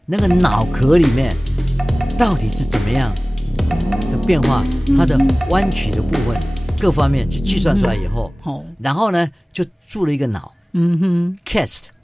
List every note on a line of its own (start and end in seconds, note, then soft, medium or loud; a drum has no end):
0.19 1.45 D#1 loud
0.19 kick loud
0.19 closed hi-hat medium
0.30 low woodblock medium
0.40 closed hi-hat medium
0.52 low woodblock medium
0.61 closed hi-hat medium
0.82 closed hi-hat medium
1.04 snare loud
1.04 clap medium
1.04 closed hi-hat medium
1.25 closed hi-hat soft
1.31 closed hi-hat medium
1.46 1.87 F1 loud
1.46 closed hi-hat medium
1.58 snare soft
1.67 open hi-hat medium
1.79 low woodblock medium
1.89 3.15 D#1 medium
1.89 kick loud
1.89 closed hi-hat medium
2.01 low woodblock medium
2.10 closed hi-hat medium
2.22 low woodblock medium
2.31 closed hi-hat medium
2.52 closed hi-hat medium
2.74 snare loud
2.74 clap medium
2.74 closed hi-hat medium
2.74 low woodblock soft
2.95 closed hi-hat soft
2.95 low woodblock medium
3.01 closed hi-hat medium
3.16 3.58 D#1 loud
3.16 closed hi-hat medium
3.38 open hi-hat medium
3.59 4.85 D#1 medium
3.59 kick loud
3.59 closed hi-hat medium
3.71 low woodblock medium
3.80 closed hi-hat medium
3.92 low woodblock medium
4.02 closed hi-hat medium
4.23 closed hi-hat soft
4.44 snare loud
4.44 clap medium
4.44 closed hi-hat medium
4.66 closed hi-hat soft
4.71 closed hi-hat medium
4.87 5.28 F1 loud
4.87 closed hi-hat medium
4.99 snare soft
5.08 open hi-hat medium
5.20 low woodblock medium
5.29 kick loud
5.29 closed hi-hat medium
5.41 low woodblock medium
5.50 6.77 D#1 loud
5.50 closed hi-hat medium
5.62 low woodblock medium
5.72 closed hi-hat medium
5.93 kick medium
5.93 closed hi-hat soft
6.14 snare loud
6.14 clap medium
6.14 closed hi-hat medium
6.14 low woodblock medium
6.35 closed hi-hat soft
6.35 low woodblock medium
6.41 closed hi-hat medium
6.57 closed hi-hat medium
6.69 kick medium
6.78 6.98 D#1 loud
6.78 open hi-hat medium
6.99 8.23 D#1 loud
6.99 kick loud
7.84 cross-stick medium